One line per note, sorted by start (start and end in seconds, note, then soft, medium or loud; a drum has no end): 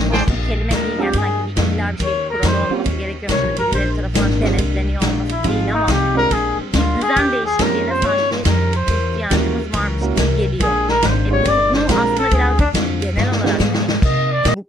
0.00 0.26 A1 medium
0.00 0.13 F2 medium
0.00 0.13 D#3 medium
0.00 0.14 D#3 medium
0.00 0.13 A3 medium
0.00 0.14 A3 medium
0.00 0.13 C4 medium
0.00 0.14 D4 medium
0.00 0.13 G4 medium
0.12 0.22 D4 medium
0.12 0.22 G#4 medium
0.12 0.22 C5 medium
0.12 0.22 G5 medium
0.12 snare medium
0.26 0.69 A#1 medium
0.26 0.56 A#2 soft
0.26 0.57 G#3 medium
0.26 0.57 D4 medium
0.26 0.58 G4 medium
0.26 kick medium
0.26 crash medium
0.69 1.12 D2 medium
0.69 0.99 A#2 medium
0.69 1.00 G#3 medium
0.69 1.00 D4 medium
0.69 1.00 G4 medium
0.69 kick soft
0.69 snare medium
0.69 hi-hat pedal medium
0.69 ride medium
0.74 1.03 A#4 medium
0.98 1.12 G#3 medium
0.98 1.12 C4 medium
0.98 1.12 D4 medium
0.98 1.12 F4 medium
0.98 1.12 G4 medium
0.98 1.19 G4 medium
1.13 1.56 G2 medium
1.13 1.42 A#2 soft
1.13 1.43 G#3 soft
1.13 1.44 D4 soft
1.13 1.44 G4 medium
1.13 kick soft
1.13 ride medium
1.18 1.43 G#4 medium
1.56 1.99 F2 medium
1.56 1.86 A#2 medium
1.56 1.86 G#3 medium
1.56 1.86 D4 medium
1.56 1.87 G4 medium
1.56 kick soft
1.56 snare medium
1.56 hi-hat pedal medium
1.56 ride medium
1.99 2.42 D#2 medium
1.99 2.29 D#3 soft
1.99 2.29 C#4 soft
1.99 2.30 G4 soft
1.99 2.30 C5 medium
1.99 kick soft
1.99 ride medium
2.04 2.28 C#5 medium
2.30 2.48 A#4 medium
2.42 2.69 F2 medium
2.42 2.72 D#3 medium
2.42 2.72 C#4 medium
2.42 2.72 G4 medium
2.42 2.73 C5 medium
2.42 kick soft
2.42 snare medium
2.42 hi-hat pedal medium
2.42 ride medium
2.47 2.73 C5 medium
2.70 2.84 A#3 medium
2.70 2.84 C4 medium
2.70 2.84 C#4 medium
2.70 2.84 F4 medium
2.70 2.84 G4 medium
2.70 muted upright bass stroke soft
2.84 3.28 D#2 medium
2.84 3.14 D#3 medium
2.84 3.15 C#4 medium
2.84 3.16 G4 medium
2.84 3.16 C5 medium
2.84 kick soft
2.84 ride medium
3.28 3.44 C2 medium
3.28 3.58 D#3 medium
3.28 3.58 C#4 medium
3.28 3.58 G4 medium
3.28 3.59 C5 medium
3.28 3.56 C#5 medium
3.28 kick soft
3.28 snare medium
3.28 hi-hat pedal soft
3.28 ride medium
3.44 3.58 A#1 medium
3.56 3.71 G1 medium
3.56 3.72 A#4 medium
3.56 ride soft
3.70 4.14 A#1 medium
3.70 4.00 A#2 soft
3.70 4.01 G#3 soft
3.70 4.02 D4 medium
3.70 4.02 G4 medium
3.70 3.90 C5 medium
3.70 kick soft
3.70 ride medium
4.14 4.57 G#1 medium
4.14 4.44 A#2 medium
4.14 4.44 G#3 medium
4.14 4.44 D4 medium
4.14 4.45 G4 medium
4.14 kick soft
4.14 snare medium
4.14 hi-hat pedal medium
4.14 ride medium
4.30 snare soft
4.42 4.56 G#3 medium
4.42 4.57 C4 medium
4.42 4.56 D4 medium
4.42 4.56 F4 medium
4.42 4.57 G4 medium
4.42 snare soft
4.56 5.00 C2 medium
4.56 4.86 A#2 medium
4.56 4.87 G#3 medium
4.56 4.88 D4 medium
4.56 4.88 G4 medium
4.56 kick soft
4.56 ride medium
5.00 5.43 A#1 medium
5.00 5.30 A#2 medium
5.00 5.30 G#3 medium
5.00 5.31 D4 medium
5.00 5.31 G4 medium
5.00 kick soft
5.00 snare medium
5.00 hi-hat pedal medium
5.00 ride medium
5.29 5.49 E4 medium
5.29 ride soft
5.43 5.86 G#1 medium
5.43 5.73 F3 soft
5.43 5.69 G#3 medium
5.43 5.69 C4 medium
5.43 5.73 C4 soft
5.43 5.69 D#4 medium
5.43 5.74 D#4 medium
5.43 5.69 F4 medium
5.43 5.69 G4 medium
5.43 5.75 G#4 medium
5.43 kick soft
5.43 ride medium
5.48 5.74 F4 medium
5.75 5.92 D#4 medium
5.87 6.29 C2 medium
5.87 6.16 F3 medium
5.87 6.17 C4 medium
5.87 6.17 D#4 medium
5.87 6.17 G#4 medium
5.87 kick soft
5.87 snare medium
5.87 hi-hat pedal medium
5.87 ride medium
5.91 6.17 G4 medium
6.15 6.29 G#3 medium
6.15 6.29 C4 medium
6.15 6.29 D4 medium
6.15 6.29 F4 medium
6.15 6.29 G4 medium
6.15 6.34 A#4 loud
6.30 6.56 A#1 medium
6.30 6.59 A#2 soft
6.30 6.60 G#3 soft
6.30 6.60 D4 medium
6.30 6.61 G4 medium
6.30 6.59 G#4 medium
6.30 kick soft
6.30 ride medium
6.58 6.76 C4 soft
6.58 muted upright bass stroke soft
6.73 6.99 D2 medium
6.73 7.02 A#2 medium
6.73 7.03 G#3 medium
6.73 7.03 D4 medium
6.73 7.04 F4 medium
6.73 7.03 G4 medium
6.73 kick soft
6.73 snare medium
6.73 hi-hat pedal medium
6.73 ride medium
7.01 7.20 G#4 loud
7.01 ride soft
7.15 7.58 D#2 medium
7.15 7.45 D#3 soft
7.15 7.46 C#4 medium
7.15 7.46 G4 soft
7.15 7.45 G4 medium
7.15 7.47 C5 medium
7.15 kick soft
7.15 ride medium
7.46 7.64 G#4 medium
7.58 8.01 F2 medium
7.58 7.88 D#3 medium
7.58 8.24 A#3 medium
7.58 8.24 C4 medium
7.58 7.89 C#4 medium
7.58 8.25 C#4 medium
7.58 8.25 F4 medium
7.58 8.25 G4 medium
7.58 7.89 G4 medium
7.58 7.89 C5 medium
7.58 kick soft
7.58 snare medium
7.58 hi-hat pedal medium
7.58 ride medium
7.62 7.88 A#4 medium
7.89 8.07 C5 medium
8.00 8.44 G2 medium
8.00 8.30 D#3 soft
8.00 8.31 C#4 medium
8.00 8.32 G4 soft
8.00 8.32 C5 medium
8.00 kick soft
8.00 ride medium
8.05 8.31 C#5 loud
8.17 snare soft
8.31 8.49 F4 medium
8.31 snare soft
8.44 8.87 F2 medium
8.44 8.74 D#3 medium
8.44 8.74 C#4 medium
8.44 8.75 G4 medium
8.44 8.75 C5 medium
8.44 kick soft
8.44 snare medium
8.44 hi-hat pedal medium
8.44 ride medium
8.49 8.75 A#4 medium
8.73 9.29 C5 medium
8.73 ride soft
8.86 9.29 E2 medium
8.86 9.16 E3 soft
8.86 9.17 C#4 soft
8.86 9.18 G4 medium
8.86 9.18 A#4 medium
8.86 kick soft
8.86 ride medium
9.30 9.73 D#2 medium
9.30 9.60 E3 medium
9.30 9.55 A#3 medium
9.30 9.55 C#4 medium
9.30 9.60 C#4 medium
9.30 9.56 E4 medium
9.30 9.56 F#4 medium
9.30 9.56 G4 medium
9.30 9.60 G4 medium
9.30 9.61 A#4 medium
9.30 kick soft
9.30 snare medium
9.30 hi-hat pedal medium
9.30 ride medium
9.72 10.15 C#2 medium
9.72 10.02 E3 medium
9.72 10.03 C#4 medium
9.72 10.03 G4 medium
9.72 10.04 A#4 medium
9.72 kick soft
9.72 ride medium
10.01 10.15 A#3 medium
10.01 10.15 C#4 medium
10.01 10.15 E4 medium
10.01 10.15 F#4 medium
10.01 10.15 A#4 medium
10.16 10.59 C2 medium
10.16 10.45 E3 medium
10.16 10.46 C#4 medium
10.16 10.46 G4 medium
10.16 10.46 A#4 medium
10.16 kick soft
10.16 snare medium
10.16 hi-hat pedal medium
10.16 ride medium
10.59 11.01 A#1 medium
10.59 10.88 A#2 soft
10.59 10.89 G#3 medium
10.59 10.90 D4 soft
10.59 10.90 G4 medium
10.59 10.91 G#4 medium
10.59 kick soft
10.59 ride medium
10.88 11.08 A#4 medium
10.88 snare soft
11.02 11.44 G#1 loud
11.02 11.31 A#2 medium
11.02 11.32 G#3 medium
11.02 11.32 D4 medium
11.02 11.33 G4 medium
11.02 kick soft
11.02 snare medium
11.02 hi-hat pedal medium
11.02 ride medium
11.06 11.32 C5 medium
11.30 11.44 G#3 medium
11.30 11.44 C4 medium
11.30 11.44 D4 medium
11.30 11.44 F4 medium
11.30 11.44 G4 medium
11.30 11.50 C#5 loud
11.44 11.87 G1 medium
11.44 11.74 A#2 soft
11.44 11.74 G#3 medium
11.44 11.75 D4 medium
11.44 11.75 G4 soft
11.44 kick soft
11.44 ride medium
11.48 11.74 D5 loud
11.73 11.92 C5 medium
11.73 snare medium
11.88 12.30 A#1 medium
11.88 12.17 A#2 medium
11.88 12.13 G#3 medium
11.88 12.17 G#3 medium
11.88 12.13 C4 medium
11.88 12.13 D4 medium
11.88 12.18 D4 medium
11.88 12.13 F4 medium
11.88 12.13 G4 medium
11.88 12.18 G4 medium
11.88 12.17 A#4 medium
11.88 kick soft
11.88 snare medium
11.88 hi-hat pedal medium
11.88 ride medium
12.16 12.36 A4 medium
12.16 ride soft
12.30 12.73 D2 medium
12.30 12.59 D3 soft
12.30 12.60 G#3 medium
12.30 12.61 C4 medium
12.30 12.61 F4 medium
12.30 kick soft
12.30 ride medium
12.34 12.59 G#4 medium
12.59 12.68 D4 medium
12.59 kick medium
12.59 ride soft
12.73 13.15 F2 medium
12.73 13.03 D3 medium
12.73 13.03 G#3 medium
12.73 13.03 C4 medium
12.73 13.04 F4 medium
12.73 kick soft
12.73 snare medium
12.73 hi-hat pedal medium
12.73 ride medium
13.02 ride soft
13.15 13.58 G2 medium
13.15 13.45 G3 medium
13.15 13.46 B3 medium
13.15 13.46 F4 medium
13.15 13.47 G#4 medium
13.15 snare soft
13.32 snare medium
13.44 13.57 G#3 medium
13.44 13.57 B3 medium
13.44 13.58 D4 medium
13.44 13.58 F4 medium
13.44 13.58 G4 medium
13.44 snare medium
13.59 14.01 G#2 medium
13.59 13.88 G3 medium
13.59 13.88 B3 medium
13.59 13.89 F4 medium
13.59 13.89 G#4 medium
13.59 snare medium
13.59 hi-hat pedal medium
13.74 snare medium
13.89 snare medium
14.01 14.31 C3 soft
14.01 14.44 C3 medium
14.01 14.31 A#3 soft
14.01 14.32 D#4 medium
14.01 14.32 G4 medium
14.01 kick medium
14.01 crash medium
14.05 14.33 D#5 medium
14.32 14.49 D5 medium
14.43 14.54 A#2 medium
14.43 14.54 C3 medium
14.43 14.54 A#3 medium
14.43 14.54 D#4 medium
14.43 14.54 G4 medium
14.43 kick soft
14.43 snare medium
14.43 hi-hat pedal medium
14.43 ride medium
14.48 14.54 D#5 medium